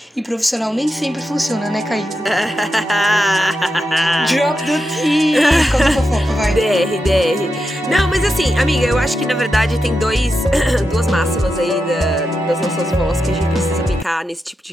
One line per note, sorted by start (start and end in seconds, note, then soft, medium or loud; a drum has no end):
0.55 5.47 E3 medium
0.55 3.01 D4 medium
0.55 5.47 G4 medium
0.55 10.47 B5 medium
0.55 shaker soft
0.87 shaker medium
1.04 shaker soft
1.18 shaker soft
1.49 shaker medium
1.65 shaker soft
1.80 shaker soft
2.11 shaker medium
2.27 shaker soft
2.42 shaker soft
2.58 shaker soft
2.73 shaker medium
2.89 shaker soft
3.03 5.48 E4 medium
3.03 shaker soft
3.35 shaker medium
3.51 shaker soft
3.66 shaker soft
3.97 shaker medium
4.13 shaker soft
4.28 shaker soft
4.58 shaker medium
4.74 shaker soft
4.89 shaker soft
5.05 shaker soft
5.20 shaker medium
5.36 shaker soft
5.50 5.62 D2 medium
5.50 10.41 D3 medium
5.50 10.41 F#4 medium
5.50 shaker soft
5.67 5.88 A1 medium
5.80 6.24 A3 medium
5.80 6.25 D4 medium
5.80 6.25 E4 medium
5.80 6.25 F#4 medium
5.80 6.25 C#5 medium
5.80 shaker medium
5.98 6.37 D2 medium
5.98 shaker soft
6.13 shaker soft
6.27 6.70 A3 medium
6.27 6.70 D4 medium
6.27 6.71 E4 medium
6.27 6.71 F#4 medium
6.27 6.71 D5 loud
6.43 6.55 A1 medium
6.43 shaker medium
6.60 shaker soft
6.73 6.91 A3 medium
6.73 6.91 D4 medium
6.73 6.91 E4 medium
6.73 6.91 F#4 medium
6.73 6.92 D5 medium
6.73 shaker soft
7.04 7.17 D2 medium
7.04 7.32 A3 medium
7.04 7.32 D4 medium
7.04 7.33 E4 medium
7.04 7.33 F#4 medium
7.04 7.33 D5 medium
7.04 shaker medium
7.22 shaker soft
7.35 7.52 A3 medium
7.35 7.53 D4 medium
7.35 7.53 E4 medium
7.35 7.53 F#4 medium
7.35 7.53 C#5 medium
7.35 shaker soft
7.53 shaker soft
7.68 shaker medium
7.82 7.98 A3 medium
7.82 7.99 D4 medium
7.82 7.99 E4 medium
7.82 7.99 F#4 medium
7.82 7.99 C#5 medium
7.82 shaker soft
7.98 8.10 D2 medium
7.98 shaker soft
8.14 8.36 A1 medium
8.28 8.72 A3 medium
8.28 8.72 D4 medium
8.28 8.72 E4 medium
8.28 8.73 F#4 medium
8.28 8.73 C#5 medium
8.28 shaker medium
8.45 8.84 D2 medium
8.45 shaker soft
8.61 shaker soft
8.75 9.18 A3 medium
8.75 9.18 D4 medium
8.75 9.18 E4 medium
8.75 9.19 F#4 medium
8.75 9.19 D5 medium
8.75 shaker soft
8.91 9.02 A1 medium
8.91 shaker medium
9.08 shaker soft
9.21 9.38 A3 medium
9.21 9.38 D4 medium
9.21 9.39 E4 medium
9.21 9.39 F#4 medium
9.21 9.39 D5 medium
9.21 shaker soft
9.39 shaker soft
9.52 10.08 D2 medium
9.52 9.80 A3 medium
9.52 9.80 D4 medium
9.52 9.81 E4 medium
9.52 9.81 F#4 medium
9.52 9.81 D5 medium
9.52 shaker medium
9.70 shaker soft
9.83 10.00 A3 medium
9.83 10.00 D4 medium
9.83 10.01 E4 medium
9.83 10.01 F#4 medium
9.83 10.01 C#5 medium
9.83 shaker soft
10.01 shaker soft
10.15 10.37 A1 medium
10.15 shaker medium
10.31 10.44 A3 medium
10.31 10.44 D4 medium
10.31 10.44 E4 medium
10.31 10.45 F#4 medium
10.31 10.45 C#5 medium
10.31 shaker soft
10.45 10.57 E2 medium
10.45 14.03 E3 medium
10.45 14.03 G3 medium
10.45 14.03 D4 medium
10.45 11.03 C#5 medium
10.45 14.03 E6 medium
10.45 kick loud
10.45 shaker soft
10.62 10.84 B1 medium
10.76 11.20 G3 medium
10.76 11.20 D4 medium
10.76 11.20 E4 medium
10.76 11.20 F#4 medium
10.76 11.21 B4 medium
10.76 shaker medium
10.93 11.32 E2 medium
10.93 shaker soft
11.07 11.71 B4 medium
11.07 snare medium
11.07 shaker soft
11.23 11.66 G3 medium
11.23 11.66 D4 medium
11.23 11.66 E4 medium
11.23 11.66 F#4 medium
11.23 11.67 C#5 medium
11.39 11.50 E1 medium
11.39 kick loud
11.39 shaker medium
11.56 shaker soft
11.69 11.86 G3 medium
11.69 11.86 D4 medium
11.69 11.87 E4 medium
11.69 11.87 F#4 medium
11.69 11.87 C#5 medium
11.69 11.76 D5 loud
11.69 shaker soft
11.99 12.12 E2 medium
11.99 12.27 G3 medium
11.99 12.28 D4 medium
11.99 12.28 E4 medium
11.99 12.28 F#4 medium
11.99 12.29 C#5 medium
11.99 12.58 E5 loud
11.99 shaker medium
12.17 shaker soft
12.31 12.48 G3 medium
12.31 12.48 D4 medium
12.31 12.48 E4 medium
12.31 12.48 F#4 medium
12.31 12.49 B4 medium
12.31 shaker soft
12.63 snare medium
12.63 shaker medium
12.78 12.93 G3 medium
12.78 12.93 D4 medium
12.78 12.94 E4 medium
12.78 12.94 F#4 medium
12.78 12.94 B4 medium
12.78 shaker soft
12.93 13.05 E2 medium
12.93 13.57 C#5 loud
12.93 kick loud
12.93 shaker soft
13.10 13.31 B1 medium
13.23 13.67 G3 medium
13.23 13.67 D4 medium
13.23 13.67 E4 medium
13.23 13.67 F#4 medium
13.23 13.68 B4 medium
13.23 shaker medium
13.40 13.79 E2 medium
13.40 shaker soft
13.55 14.03 B4 medium
13.55 snare medium
13.55 shaker soft
13.70 14.03 G3 medium
13.70 14.03 D4 medium
13.70 14.03 E4 medium
13.70 14.03 F#4 medium
13.70 14.03 C#5 medium
13.86 13.97 E1 medium
13.86 kick loud
13.86 shaker medium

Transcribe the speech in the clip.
e profissional nem sempre funciona, né, Caísa? Drop the tea! Conta fofoca, vai. DR, DR. Não, mas assim, amiga, eu acho que na verdade tem dois, duas máximas aí da, das nossas vozes que a gente precisa aplicar nesse tipo de